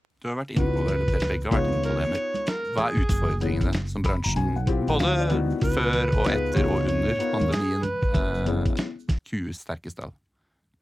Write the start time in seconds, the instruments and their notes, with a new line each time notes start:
0.56 fretless electric bass C#2, grand piano B3 D#4 E4 F#4, harmonica B4, kick, closed hi-hat, shaker
0.77 shaker
0.88 closed hi-hat, low conga, shaker
1.08 kick, closed hi-hat, shaker
1.19 snare, closed hi-hat, shaker
1.41 shaker
1.50 fretless electric bass C#2, grand piano B3 D#4 F4 G#4, harmonica C#5, kick, closed hi-hat, low conga, shaker
1.72 shaker
1.83 harmonica A#4 C#5, closed hi-hat, shaker
2.04 shaker
2.15 closed hi-hat, shaker
2.34 closed hi-hat, high conga, shaker
2.46 harmonica A#4, snare, closed hi-hat, shaker
2.65 shaker
2.78 harmonica G#4, closed hi-hat, high conga, low conga, shaker
2.97 kick, shaker
3.09 fretless electric bass F#1, kick, closed hi-hat, shaker
3.30 shaker
3.41 grand piano B3 C#4 E4 G#4, closed hi-hat, low conga, shaker
3.61 kick, closed hi-hat, shaker
3.72 snare, closed hi-hat, shaker
3.93 shaker
4.04 grand piano B5, kick, snare, closed hi-hat, low conga, shaker
4.23 fretless electric bass F#1, grand piano A#5, shaker
4.36 fretless electric bass B1, grand piano G#5, closed hi-hat, shaker
4.56 grand piano F#5, shaker
4.67 grand piano C4 E4 F4 G4, kick, closed hi-hat, shaker
4.87 fretless electric bass A#1, grand piano F#5, closed hi-hat, high conga, shaker
4.99 fretless electric bass D2, grand piano F5, snare, closed hi-hat, shaker
5.19 grand piano D5, shaker
5.30 grand piano B3 D#4 E4 F#4, closed hi-hat, high conga, low conga, shaker
5.50 shaker
5.61 fretless electric bass C#2, harmonica B4, kick, closed hi-hat, shaker
5.82 shaker
5.93 closed hi-hat, low conga, shaker
6.12 kick, closed hi-hat, shaker
6.24 grand piano B3 D#4 F4 G4, snare, closed hi-hat, shaker
6.34 grand piano G#4
6.46 shaker
6.56 fretless electric bass C#2, grand piano B3 D#4 F4 G#4, harmonica C#5, kick, closed hi-hat, low conga, shaker
6.76 shaker
6.87 harmonica C#5, closed hi-hat, shaker
7.08 shaker
7.19 grand piano B3 D#4 F4 A#4, closed hi-hat, shaker
7.39 fretless electric bass D#2, closed hi-hat, high conga, shaker
7.51 harmonica G#4, snare, closed hi-hat, shaker
7.70 shaker
7.83 harmonica B4, closed hi-hat, high conga, low conga, shaker
8.02 kick, shaker
8.14 fretless electric bass F#1, kick, closed hi-hat, shaker
8.34 shaker
8.45 grand piano B3 C#4 E4 G#4, closed hi-hat, high conga, low conga, shaker
8.65 kick, closed hi-hat, shaker
8.77 snare, closed hi-hat, shaker
8.99 shaker
9.08 kick, snare, closed hi-hat, low conga, shaker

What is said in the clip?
Du har vært inne på det, eller Dere begge har vært inne på det med hva er utfordringene som bransjen, både før og etter og under pandemien, eh, kues sterkest av?